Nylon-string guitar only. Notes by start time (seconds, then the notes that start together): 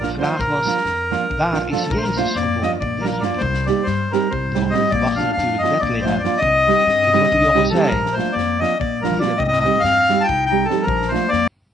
0.01 F3 A#3 D4 F4
0.19 F3 A#3 D4 F4
0.65 F3 A#3 D4 F4
1.11 F3 A#3 D4 F4
1.52 F3 A#3 D4 F4
1.72 F3 A#3 D4 F4
2.17 F3 A#3 D4 F4
2.62 F3 A#3 D4 F4
3.04 F3 A#3 D4 F4
3.22 F3 A#3 D4 F4
3.66 G3 C4 D#4 G4
4.13 G3 C4 D#4 G4
4.55 G3 C4 D#4 G4
4.73 G3 C4 D#4 G4
5.18 F3 A#3 D4 F4
5.63 F3 A#3 D4 F4
6.05 F3 A#3 D4 F4
6.24 F3 A#3 D4 F4
6.67 G3 C4 D#4 G4
7.13 G3 C4 D#4 G4
7.54 G3 C4 D#4 G4
7.74 G3 C4 D#4 G4
8.17 F3 A#3 D4 F4
8.61 F3 A#3 D4 F4
9.03 F3 A#3 D4 F4
9.22 F3 A#3 D4 F4
9.65 G3 C4 D#4 G4
10.09 G3 C4 D#4 G4
10.51 G3 C4 D#4 G4
10.69 G3 C4 D#4 G4
11.12 F3 A#3 D4 F4